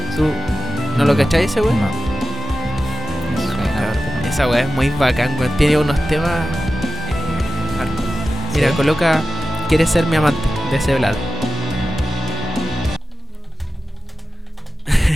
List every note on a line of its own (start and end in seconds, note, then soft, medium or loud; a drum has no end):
0.00 0.16 G2 medium
0.00 0.17 D3 medium
0.00 0.19 G3 medium
0.00 0.17 B3 medium
0.00 0.17 D4 medium
0.00 0.16 G4 loud
0.00 0.22 G5 loud
0.17 1.61 D3 medium
0.17 1.62 G3 medium
0.17 1.61 B3 medium
0.17 1.61 D4 medium
0.17 1.60 G4 medium
0.17 kick medium
0.17 open hi-hat soft
0.21 1.62 G2 medium
0.21 0.80 F#5 medium
0.34 0.61 G2 medium
0.48 kick medium
0.48 open hi-hat medium
0.75 1.03 G2 medium
0.75 1.04 B2 medium
0.75 1.04 D3 medium
0.75 1.04 G3 medium
0.75 1.03 B3 medium
0.75 1.03 D4 medium
0.75 1.07 E5 loud
0.75 open hi-hat soft
1.04 1.61 G2 medium
1.04 1.33 G2 medium
1.04 1.60 D3 medium
1.04 1.62 G3 medium
1.04 1.62 B3 medium
1.04 snare loud
1.04 open hi-hat medium
1.08 1.63 D4 medium
1.08 1.36 D5 medium
1.34 1.48 G2 medium
1.34 1.65 D5 medium
1.34 kick medium
1.34 open hi-hat medium
1.62 1.90 C2 medium
1.62 2.47 C3 medium
1.62 2.48 E3 medium
1.62 2.48 G3 medium
1.62 2.47 C4 medium
1.62 3.03 E4 medium
1.62 2.46 G4 medium
1.62 3.42 C5 medium
1.62 kick loud
1.62 open hi-hat medium
1.92 2.19 G2 medium
1.92 open hi-hat medium
2.06 kick medium
2.21 snare loud
2.21 open hi-hat medium
2.48 3.93 E3 medium
2.48 3.92 G3 medium
2.48 3.92 C4 medium
2.48 3.91 G4 medium
2.48 kick medium
2.48 open hi-hat medium
2.52 3.93 C3 medium
2.65 2.91 C2 medium
2.78 kick loud
2.78 open hi-hat medium
3.04 3.35 E2 medium
3.04 3.34 C3 medium
3.04 3.34 G3 medium
3.04 3.34 C4 medium
3.04 3.33 E4 medium
3.04 open hi-hat soft
3.35 3.64 C2 medium
3.35 3.92 C3 medium
3.35 3.92 G3 medium
3.35 3.93 C4 medium
3.35 3.94 E4 medium
3.35 3.66 E5 loud
3.35 snare loud
3.35 open hi-hat medium
3.65 3.79 C2 medium
3.65 4.19 A5 medium
3.65 kick medium
3.65 open hi-hat medium
3.93 4.21 D2 medium
3.93 4.78 D3 medium
3.93 5.37 F#3 medium
3.93 4.79 A3 medium
3.93 4.79 D4 medium
3.93 4.79 F#4 loud
3.93 kick loud
3.93 open hi-hat medium
4.23 4.50 A1 medium
4.23 4.38 G5 medium
4.23 open hi-hat soft
4.38 4.81 F#5 loud
4.38 kick medium
4.52 snare loud
4.52 open hi-hat medium
4.80 5.95 A3 medium
4.80 5.95 D4 medium
4.80 5.94 F#4 medium
4.80 4.89 A5 medium
4.80 kick medium
4.80 open hi-hat soft
4.85 5.96 D3 medium
4.96 5.23 D2 medium
5.09 5.36 A5 loud
5.09 kick loud
5.09 open hi-hat medium
5.37 5.66 F#2 medium
5.37 5.66 F#3 medium
5.37 5.65 A3 medium
5.37 5.65 D4 medium
5.37 5.68 D5 medium
5.37 open hi-hat soft
5.41 5.65 D3 medium
5.67 5.95 D#2 medium
5.67 5.93 D3 medium
5.67 5.95 F#3 medium
5.67 5.95 A3 medium
5.67 5.96 D4 medium
5.67 5.97 F#5 medium
5.67 snare loud
5.67 open hi-hat medium
5.94 6.79 E2 medium
5.94 6.10 E2 medium
5.94 6.80 B2 loud
5.94 6.81 E3 medium
5.94 6.81 G3 loud
5.94 6.82 B3 loud
5.94 6.23 G5 medium
5.94 kick loud
5.94 open hi-hat medium
5.99 6.82 E4 loud
6.25 6.52 E2 loud
6.25 6.52 G5 loud
6.25 open hi-hat medium
6.53 6.81 B1 loud
6.53 7.07 G5 loud
6.53 open hi-hat medium
6.68 kick medium
6.81 7.37 E2 medium
6.81 7.38 B2 medium
6.81 7.38 E3 medium
6.81 7.38 G3 medium
6.81 7.39 B3 medium
6.81 7.39 E4 medium
6.81 snare loud
6.81 open hi-hat medium
7.11 7.38 E5 medium
7.11 kick medium
7.11 open hi-hat medium
7.27 7.40 E2 medium
7.38 7.67 A1 loud
7.38 8.24 A2 medium
7.38 8.24 E3 loud
7.38 8.25 A3 medium
7.38 8.25 C4 medium
7.38 8.22 E5 medium
7.38 kick loud
7.38 open hi-hat medium
7.43 8.24 E4 loud
7.68 7.96 C2 loud
7.68 open hi-hat medium
7.97 8.25 A1 medium
7.97 snare loud
7.97 open hi-hat medium
8.25 8.40 A1 medium
8.25 8.53 A2 medium
8.25 8.54 E3 medium
8.25 8.54 A3 medium
8.25 8.53 C4 medium
8.25 8.53 E4 medium
8.25 kick medium
8.25 open hi-hat medium
8.54 8.69 A1 loud
8.54 8.81 A2 medium
8.54 8.81 E3 loud
8.54 8.82 A3 loud
8.54 8.83 C#4 loud
8.54 8.84 E4 medium
8.54 10.82 A4 medium
8.54 8.83 A4 loud
8.54 9.09 C#5 loud
8.54 10.83 C#5 medium
8.54 12.96 B5 medium
8.54 kick loud
8.54 crash loud
8.54 crash medium
8.71 8.97 A1 medium
8.82 9.11 A2 medium
8.82 9.11 E3 medium
8.82 9.12 A3 medium
8.82 9.12 C#4 medium
8.82 9.12 E4 medium
8.82 9.13 A4 medium
8.82 crash medium
9.12 9.39 A2 loud
9.12 9.40 A2 medium
9.12 9.40 E3 loud
9.12 9.40 A3 loud
9.12 9.41 C#4 loud
9.12 9.41 E4 loud
9.12 9.41 A4 loud
9.12 9.70 E5 loud
9.12 snare loud
9.12 crash medium
9.40 9.55 A1 medium
9.40 9.67 A2 medium
9.40 9.68 E3 medium
9.40 9.69 A3 medium
9.40 9.69 C#4 medium
9.40 9.71 E4 loud
9.40 9.69 A4 loud
9.40 crash soft
9.68 9.97 A1 loud
9.68 9.96 A2 medium
9.68 9.97 E3 medium
9.68 9.98 A3 medium
9.68 9.98 C#4 medium
9.68 9.98 E4 medium
9.68 9.98 A4 medium
9.68 10.12 E5 loud
9.68 kick loud
9.68 crash medium
9.97 10.25 A2 medium
9.97 10.26 E3 loud
9.97 10.26 A3 loud
9.97 10.27 C#4 loud
9.97 10.29 E4 loud
9.97 10.27 A4 loud
9.97 crash medium
10.13 10.41 A1 loud
10.13 10.53 C#5 medium
10.26 10.54 A2 medium
10.26 10.55 E3 medium
10.26 10.56 A3 medium
10.26 10.56 C#4 loud
10.26 10.56 E4 medium
10.26 10.57 A4 loud
10.26 snare loud
10.26 crash medium
10.43 10.56 A1 medium
10.56 10.83 A2 medium
10.56 10.83 E3 loud
10.56 10.83 A3 loud
10.56 10.83 C#4 medium
10.56 10.84 E4 loud
10.56 10.84 A4 medium
10.56 11.09 B4 medium
10.56 crash medium
10.71 10.84 A1 medium
10.84 10.98 B1 loud
10.84 11.11 B2 medium
10.84 11.12 F#3 loud
10.84 11.13 B3 loud
10.84 11.14 D4 loud
10.84 12.83 F#4 medium
10.84 11.14 F#4 loud
10.84 12.96 D5 medium
10.84 kick loud
10.84 crash medium
11.00 11.26 B1 medium
11.12 11.40 B2 medium
11.12 11.40 F#3 medium
11.12 11.41 B3 medium
11.12 11.42 D4 medium
11.12 11.42 F#4 medium
11.12 crash medium
11.41 11.68 B2 loud
11.41 11.68 B2 medium
11.41 11.69 F#3 medium
11.41 11.70 B3 medium
11.41 11.71 D4 loud
11.41 11.70 F#4 loud
11.41 snare loud
11.41 crash medium
11.69 11.84 B1 medium
11.69 11.96 B2 medium
11.69 11.97 F#3 medium
11.69 11.98 B3 medium
11.69 11.98 D4 loud
11.69 11.99 F#4 medium
11.69 crash medium
11.97 12.26 B1 loud
11.97 12.25 B2 medium
11.97 12.25 F#3 medium
11.97 12.26 B3 medium
11.97 12.26 D4 loud
11.97 12.27 F#4 medium
11.97 kick loud
11.97 crash medium
12.26 12.54 B2 medium
12.26 12.55 F#3 medium
12.26 12.55 B3 loud
12.26 12.56 D4 loud
12.26 12.57 F#4 loud
12.26 snare soft
12.26 crash medium
12.42 12.69 B1 medium
12.55 12.83 B2 medium
12.55 12.83 F#3 medium
12.55 12.83 B3 loud
12.55 12.84 D4 loud
12.55 12.84 F#4 loud
12.55 snare loud
12.55 crash medium
12.70 12.84 B1 medium
12.84 12.96 G1 loud
12.84 12.96 G2 loud
12.84 12.96 D3 loud
12.84 12.96 G3 loud
12.84 12.96 B3 loud
12.84 12.96 D4 loud
12.84 12.96 G4 medium
12.84 12.96 G4 loud
12.84 kick loud
12.84 crash loud